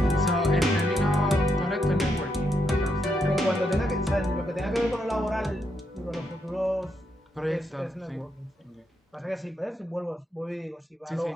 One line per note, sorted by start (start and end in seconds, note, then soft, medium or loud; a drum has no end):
0.00 0.58 F#4 medium
0.00 0.58 G4 medium
0.00 0.58 B4 medium
0.10 0.25 G1 medium
0.10 closed hi-hat soft
0.27 closed hi-hat medium
0.45 0.59 G1 medium
0.45 closed hi-hat soft
0.62 0.76 G2 loud
0.62 1.27 F#4 medium
0.62 1.27 G4 medium
0.62 1.27 B4 medium
0.62 snare loud
0.62 closed hi-hat medium
0.79 closed hi-hat soft
0.96 1.11 G1 medium
0.96 closed hi-hat medium
1.14 1.28 G1 medium
1.14 closed hi-hat soft
1.31 1.46 G1 loud
1.31 2.65 F#4 medium
1.31 2.65 G4 medium
1.31 2.65 B4 medium
1.31 kick loud
1.31 closed hi-hat medium
1.48 1.63 G1 medium
1.48 closed hi-hat soft
1.83 1.97 G1 medium
1.83 closed hi-hat soft
2.00 2.14 D1 loud
2.00 snare loud
2.00 closed hi-hat loud
2.17 closed hi-hat soft
2.35 2.49 G1 medium
2.35 closed hi-hat medium
2.52 2.66 G1 medium
2.52 closed hi-hat soft
2.69 2.83 G1 loud
2.69 2.99 F#4 medium
2.69 2.99 G4 medium
2.69 2.99 B4 loud
2.69 kick loud
2.69 closed hi-hat medium
2.86 3.01 G1 medium
2.86 closed hi-hat soft
3.03 3.51 F#4 medium
3.03 3.51 G4 medium
3.03 3.51 D5 loud
3.03 closed hi-hat medium
3.21 3.35 G1 medium
3.21 closed hi-hat soft
3.38 3.52 G2 loud
3.38 snare loud
3.38 closed hi-hat medium
3.55 4.03 F#4 medium
3.55 4.03 G4 medium
3.55 4.03 B4 medium
3.55 closed hi-hat soft
3.72 3.87 G1 medium
3.72 kick loud
3.72 closed hi-hat medium
3.90 4.04 G1 medium
3.90 closed hi-hat soft
4.07 4.21 B1 loud
4.07 6.10 D4 medium
4.07 6.10 A4 medium
4.07 6.10 B4 medium
4.07 kick loud
4.07 closed hi-hat loud
4.24 4.39 B1 medium
4.24 closed hi-hat soft
4.59 4.73 B1 medium
4.59 closed hi-hat soft
4.76 4.90 A1 loud
4.76 snare loud
4.76 closed hi-hat medium
4.93 closed hi-hat soft
5.10 5.25 B1 medium
5.10 closed hi-hat medium
5.27 5.42 B1 medium
5.27 closed hi-hat soft
5.45 5.59 B1 loud
5.45 kick loud
5.45 closed hi-hat medium
5.62 5.77 B1 medium
5.62 closed hi-hat soft
5.79 closed hi-hat medium
5.96 6.11 B1 medium
5.96 closed hi-hat soft
6.14 6.28 F#1 medium
6.14 6.79 D4 medium
6.14 6.79 A4 medium
6.14 6.79 B4 medium
6.14 snare loud
6.14 closed hi-hat medium
6.31 closed hi-hat soft
6.48 6.63 B1 medium
6.48 closed hi-hat medium
6.65 6.80 B1 medium
6.65 closed hi-hat soft
6.83 6.97 B1 medium
6.83 8.17 D4 medium
6.83 8.17 A4 medium
6.83 8.17 B4 medium
6.83 kick loud
6.83 closed hi-hat medium
7.00 7.15 B1 medium
7.00 closed hi-hat soft
7.34 7.49 B1 medium
7.34 closed hi-hat soft
7.52 7.66 A1 loud
7.52 snare loud
7.52 closed hi-hat medium
7.69 closed hi-hat soft
7.86 8.01 B1 medium
7.86 closed hi-hat medium
8.03 8.18 B1 medium
8.03 closed hi-hat soft
8.20 8.35 B1 loud
8.20 8.51 D4 medium
8.20 8.51 A4 medium
8.20 8.51 B4 medium
8.20 kick loud
8.20 closed hi-hat medium
8.38 8.52 B1 medium
8.38 closed hi-hat soft
8.55 9.03 D4 medium
8.55 9.03 A4 medium
8.55 9.03 C#5 loud
8.55 closed hi-hat medium
8.72 8.87 B1 medium
8.72 closed hi-hat soft
8.89 9.04 B1 loud
8.89 snare loud
8.89 closed hi-hat medium
9.07 9.55 D4 medium
9.07 9.55 A4 medium
9.07 9.55 B4 medium
9.07 closed hi-hat soft
9.24 9.39 F#1 medium
9.24 kick loud
9.24 closed hi-hat medium
9.41 9.56 B1 medium
9.41 closed hi-hat soft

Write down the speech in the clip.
So, el término correcto es networking, lo que están diciendo En ahorita. cuanto tenga que, o sea, en lo que tenga que ver con lo laboral y con los futuros Proyecto, es sí. networking, sí. Pasa que si ves, vuelvo, vuelvo y digo, si va Sí, a, sí.